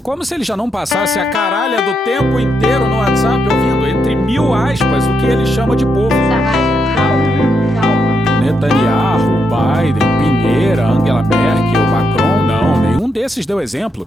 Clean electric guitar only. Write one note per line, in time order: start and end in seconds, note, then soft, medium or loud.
0.91 1.31 D4 medium
1.35 1.78 E4 medium
1.78 2.63 G4 medium
2.64 3.04 G4 medium
3.07 3.50 G4 medium
3.50 4.76 A4 medium
4.81 6.07 G4 medium
6.11 6.51 D4 medium
6.54 6.97 E4 medium
6.97 7.82 G4 medium
7.83 8.25 G4 medium
8.27 8.38 G4 medium
8.71 9.62 A4 medium
9.62 10.00 G4 medium
10.01 11.32 G4 medium
11.32 11.72 F4 medium
11.75 12.18 G4 medium
12.18 12.99 A4 medium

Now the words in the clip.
Como se ele já não passasse a caralha do tempo inteiro no WhatsApp ouvindo, entre mil aspas, o que ele chama de povo. Saraiva, calma, calma. Netanyahu, Biden, Pinheira, Angela Merkel, Macron, não, nenhum desses deu exemplo.